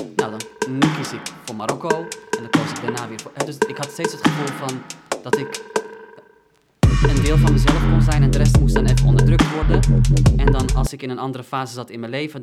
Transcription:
0.19 cross-stick medium
0.19 closed hi-hat medium
0.40 closed hi-hat medium
0.62 cross-stick soft
0.62 closed hi-hat medium
0.83 snare loud
0.83 clap medium
0.83 closed hi-hat medium
1.05 closed hi-hat medium
1.26 closed hi-hat medium
1.47 closed hi-hat medium
1.69 kick loud
1.69 closed hi-hat medium
1.90 cross-stick medium
1.90 closed hi-hat medium
2.12 closed hi-hat medium
2.33 cross-stick soft
2.33 closed hi-hat medium
2.55 snare loud
2.55 clap medium
2.55 closed hi-hat medium
2.76 closed hi-hat medium
2.88 cross-stick soft
2.97 closed hi-hat medium
3.19 closed hi-hat medium
3.40 kick loud
3.40 closed hi-hat medium
3.62 cross-stick medium
3.62 closed hi-hat medium
3.83 closed hi-hat medium
4.05 cross-stick medium
4.05 closed hi-hat medium
4.26 snare loud
4.26 clap medium
4.26 closed hi-hat medium
4.47 closed hi-hat medium
4.69 closed hi-hat medium
4.90 closed hi-hat medium
5.12 kick loud
5.12 closed hi-hat medium
5.33 cross-stick medium
5.33 closed hi-hat medium
5.54 closed hi-hat medium
5.76 kick medium
5.76 cross-stick medium
5.76 closed hi-hat medium
6.83 7.25 F1 loud
6.83 kick loud
6.83 closed hi-hat medium
6.83 crash loud
7.04 cross-stick medium
7.17 closed hi-hat medium
7.26 8.10 F1 loud
7.26 closed hi-hat medium
7.47 cross-stick soft
7.47 closed hi-hat medium
7.69 snare loud
7.69 clap medium
7.69 closed hi-hat medium
8.12 9.39 F1 loud
8.12 closed hi-hat medium
8.33 closed hi-hat medium
8.45 closed hi-hat medium
8.55 kick loud
8.55 closed hi-hat medium
8.76 cross-stick medium
8.88 closed hi-hat medium
8.97 closed hi-hat medium
9.19 cross-stick medium
9.19 closed hi-hat medium
9.40 snare loud
9.40 clap medium
9.40 closed hi-hat medium
9.62 10.24 F1 loud
9.74 cross-stick medium
9.83 closed hi-hat medium
10.05 closed hi-hat medium
10.17 closed hi-hat medium
10.26 10.67 F1 loud
10.26 kick loud
10.26 closed hi-hat medium
10.47 cross-stick medium
10.60 closed hi-hat medium
10.69 10.87 F1 loud
10.69 closed hi-hat medium

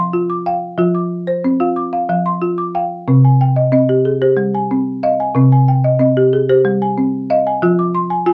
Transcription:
0.00 0.30 F5 medium
0.00 0.46 C6 medium
0.13 0.46 F4 medium
0.29 0.79 D6 medium
0.46 0.79 F5 medium
0.46 0.95 G5 medium
0.78 1.28 F3 medium
0.78 1.11 F4 medium
0.94 1.44 D6 soft
1.27 1.60 C5 medium
1.44 1.94 C4 medium
1.60 1.93 F4 medium
1.60 1.92 F5 medium
1.76 2.25 D6 medium
1.93 2.08 F5 medium
2.09 2.34 F3 medium
2.09 2.58 F5 medium
2.26 2.74 C6 medium
2.42 2.74 F4 medium
2.58 3.07 D6 medium
2.75 3.07 F5 medium
2.75 3.23 G5 medium
3.08 3.57 C3 medium
3.08 3.40 C4 medium
3.24 3.73 G#5 soft
3.41 3.89 G5 medium
3.56 3.72 D#5 medium
3.72 4.22 C4 medium
3.72 4.21 D#5 medium
3.89 4.21 G4 medium
4.05 4.53 G#4 medium
4.22 4.54 G4 medium
4.22 4.70 C5 medium
4.37 5.11 G3 medium
4.55 5.03 G#5 medium
4.71 5.03 C4 medium
5.03 5.35 D#5 medium
5.03 5.51 F5 medium
5.20 5.51 G#5 medium
5.35 5.84 C3 medium
5.35 5.68 C4 medium
5.52 6.00 G#5 medium
5.68 6.16 G5 medium
5.85 6.00 D#5 medium
6.00 6.49 C4 medium
6.00 6.49 D#5 medium
6.17 6.48 G4 medium
6.33 6.81 G#4 medium
6.49 6.81 G4 medium
6.49 6.97 C5 medium
6.65 7.39 G3 medium
6.82 7.30 G#5 medium
6.97 7.29 C4 medium
7.30 7.62 D#5 medium
7.30 7.78 F5 medium
7.47 7.78 G#5 medium
7.62 8.11 F3 medium
7.62 7.95 F4 medium
7.79 8.27 D6 medium
7.95 8.33 C6 medium
8.10 8.26 G#5 medium
8.26 8.33 F4 medium
8.26 8.33 G#5 medium

